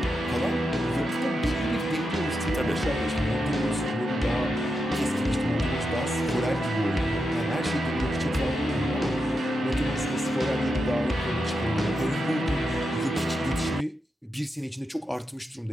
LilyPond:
<<
  \new Staff \with { instrumentName = "Analog synth pad" } { \time 4/4 \key e \minor \tempo 4 = 87 << { d'''1~ | d'''1~ | d'''1 | d'''1~ |
d'''1 | } \\ { <e' b' g''>1 | <c'' a''>1 | <e' b' g''>1 | <c'' a''>1 |
<e' b' g''>1 | } >> }
  \new Staff \with { instrumentName = "Overdriven electric guitar" } { \time 4/4 \key e \minor <e g b e'>2 <e g b e'>2 | <d a c' fis'>2 <d a c' fis'>2 | <e g b e'>2 <e g b e'>2 | <d a c' fis'>2 <d a c' fis'>2 |
<e g b e'>2 <e g b e'>2 | }
  \new Staff \with { instrumentName = "Overdriven electric guitar" } { \time 4/4 \key e \minor <e g b e'>4. <e g b e'>4. <e g b e'>4 | <d a c' fis'>4. <d a c' fis'>4. <d a c' fis'>4 | <e g b e'>4. <e g b e'>4. <e g b e'>4 | <d a c' fis'>4. <d a c' fis'>4. <d a c' fis'>4 |
<e g b e'>4. <e g b e'>4. <e g b e'>4 | }
  \new Staff \with { instrumentName = "Fingered electric bass" } { \clef bass \time 4/4 \key e \minor e,4 b,,8 r8 b,,8 r8 e,4 | d,4 a,,8 r8 a,,8 r8 d,16 g,16 fis,16 e,16 | e,4 b,,8 r8 b,,8 r8 e,4 | d,4 a,,8 r8 a,,8 r8 d,4 |
e,4 b,,8 r8 b,,8 r8 e,4 | }
  \new DrumStaff \with { instrumentName = "Drums" } \drummode { \time 4/4 <hho bd>8 hho8 <hho sn>8 hho8 <hho bd>8 hho16 sn16 <hho sn>8 <hho bd>8 | <hho bd>8 <hho bd>8 <hho sn>8 hho8 <hho bd>8 hho16 sn16 <hho sn>8 <hho bd>8 | <hho bd>8 hho8 <hho sn>8 hho8 <hho bd>8 hho8 <hho sn>8 <hho bd>8 | <hho bd>8 hho8 <hho sn>8 hho8 <hho bd>8 hho16 sn16 <hho sn>8 <hho bd>8 |
<hho bd>8 hho8 <hho sn>8 hho8 <hho bd>8 hho8 <hho sn>8 <hho bd>8 | }
>>